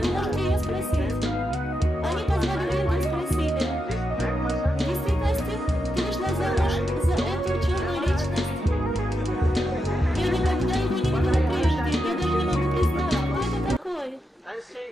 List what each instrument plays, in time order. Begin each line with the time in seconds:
Already playing: fingered electric bass F1, synth keys G#3 D#4 F#4 B4
0.01 clean electric guitar G#2 F#3 B3 D#4, soft synth lead G#4, snare, closed hi-hat
0.31 fingered electric bass F#1, clean electric guitar F#3 B3 D#4, closed hi-hat
0.35 soft synth lead D#5
0.50 kick
0.61 clean electric guitar G#2 F#3 B3 D#4, closed hi-hat
0.91 fingered electric bass G#1, clean electric guitar F#3 B3 D#4, kick, closed hi-hat
1.10 closed hi-hat
1.20 clean electric guitar G#2 F#3 B3 D#4, synth keys G#3 D#4 F#4 B4, snare, closed hi-hat
1.25 soft synth lead F5
1.51 fingered electric bass C#2, clean electric guitar F#3 B3 D#4, soft synth lead F#5, closed hi-hat
1.72 soft synth lead D#5
1.80 fingered electric bass D#2, clean electric guitar D#3 A#3 C#4 F#4, synth keys A#3 D#4 F#4, ambient pad C#5 F#5 A#5 D#6, kick, closed hi-hat
1.85 synth keys C#5
2.10 clean electric guitar A#3 C#4 F#4, closed hi-hat
2.28 fingered electric bass C#2, kick
2.39 clean electric guitar D#3 A#3 C#4 F#4, closed hi-hat
2.43 soft synth lead C#5, snare
2.69 fingered electric bass C#2, clean electric guitar A#3 C#4 F#4, closed hi-hat
2.88 kick
3.00 clean electric guitar D#3 A#3 C#4 F#4, closed hi-hat
3.05 soft synth lead D#5
3.28 fingered electric bass D#2, synth keys A#3 D#4 F#4 D#5, clean electric guitar A#3 C#4 F#4, kick
3.33 closed hi-hat
3.48 closed hi-hat
3.58 clean electric guitar D#3 A#3 C#4 F#4, snare, closed hi-hat
3.63 soft synth lead F5
3.88 fingered electric bass A#1, clean electric guitar A#3 C#4 F#4, closed hi-hat
3.93 soft synth lead F#5
4.10 soft synth lead D#5
4.18 fingered electric bass B1, clean electric guitar B2 D#3 A#3 C#4, synth keys B3 D#4 A#4, ambient pad B3 D#5 C#6, closed hi-hat
4.22 synth keys C#5
4.47 clean electric guitar D#3 A#3 C#4, closed hi-hat
4.66 fingered electric bass C#2, kick
4.76 clean electric guitar B2 D#3 A#3 C#4, closed hi-hat
4.80 soft synth lead C#5, snare
5.07 fingered electric bass A#1, clean electric guitar D#3 A#3 C#4, kick, closed hi-hat
5.25 kick
5.37 clean electric guitar B2 D#3 A#3 C#4, soft synth lead D#5, closed hi-hat
5.67 fingered electric bass B1, clean electric guitar D#3 A#3 C#4, kick, closed hi-hat
5.85 closed hi-hat
5.96 clean electric guitar B2 D#3 A#3 C#4, soft synth lead D#5, snare, closed hi-hat
6.25 fingered electric bass F1, clean electric guitar D#3 A#3 C#4, soft synth lead G#4, closed hi-hat
6.46 soft synth lead A#4
6.55 fingered electric bass F#1, clean electric guitar F#2 F3 A#3 C#4, synth keys A#3 F4 F#4, ambient pad A#4 F5 A#5, kick, closed hi-hat
6.59 synth keys C#5
6.85 clean electric guitar F3 A#3 C#4, soft synth lead B4, closed hi-hat
7.04 fingered electric bass F1, kick
7.15 clean electric guitar F#2 F3 A#3 C#4, soft synth lead C#5, snare, closed hi-hat
7.45 fingered electric bass F1, clean electric guitar F3 A#3 C#4, closed hi-hat
7.49 soft synth lead C#5
7.64 kick
7.74 clean electric guitar F#2 F3 A#3 C#4, closed hi-hat
8.03 fingered electric bass F#1, clean electric guitar F3 A#3 C#4, kick
8.08 closed hi-hat
8.24 closed hi-hat
8.33 clean electric guitar F#2 F3 A#3 C#4, closed hi-hat
8.38 snare
8.63 fingered electric bass G#1, synth keys G#3 D#4 F#4, clean electric guitar B3 D#4, ambient pad B4 F#5 G#5 D#6, kick
8.67 clean electric guitar F#3, synth keys B4, closed hi-hat
8.71 soft synth lead G#4
8.86 soft synth lead A#4
8.93 fingered electric bass G#1, clean electric guitar G#2 F#3 B3 D#4, closed hi-hat
8.99 soft synth lead G#4
9.12 closed hi-hat
9.23 clean electric guitar F#3 B3 D#4, closed hi-hat
9.28 soft synth lead F#4
9.41 fingered electric bass F1, kick
9.53 clean electric guitar G#2 F#3 B3 D#4, snare, closed hi-hat
9.83 fingered electric bass F#1, clean electric guitar F#3 B3 D#4, soft synth lead G#4, closed hi-hat
10.02 kick
10.13 fingered electric bass G#1, clean electric guitar G#2 F#3 B3 D#4, soft synth lead F#4, closed hi-hat
10.31 fingered electric bass A#1
10.43 clean electric guitar F#3 B3 D#4, kick, closed hi-hat
10.60 fingered electric bass B1, closed hi-hat
10.72 fingered electric bass G#1, clean electric guitar G#2 F#3 B3 D#4, snare, closed hi-hat
10.90 high tom
11.03 fingered electric bass C#2, clean electric guitar F#3 B3 D#4, closed hi-hat, mid tom
11.20 floor tom
11.31 fingered electric bass D#2, clean electric guitar D#3 A#3 C#4 F#4, synth keys F#3 A#3 C#4 D#4, kick, closed hi-hat
11.36 synth keys A#4
11.62 fingered electric bass D#2, clean electric guitar A#3 C#4 F#4, soft synth lead A#5, kick, closed hi-hat
11.92 clean electric guitar D#3 A#3 C#4 F#4, soft synth lead D#6, snare, closed hi-hat
12.21 fingered electric bass D#2, clean electric guitar A#3 C#4 F#4, closed hi-hat
12.51 fingered electric bass C#2, clean electric guitar D#3 A#3 C#4 F#4, soft synth lead C#6, closed hi-hat
12.81 fingered electric bass D#2, clean electric guitar A#3 C#4 F#4, kick, closed hi-hat
12.99 snare
13.11 fingered electric bass C#2, clean electric guitar D#3 A#3 C#4 F#4, soft synth lead C#6, snare, closed hi-hat
13.41 fingered electric bass A#1, clean electric guitar A#3 C#4 F#4, open hi-hat
13.68 fingered electric bass B1, clean electric guitar B2 D#3 A#3, synth keys F#3 B3 C#4 D#4, closed hi-hat
13.73 clean electric guitar C#4, synth keys A#4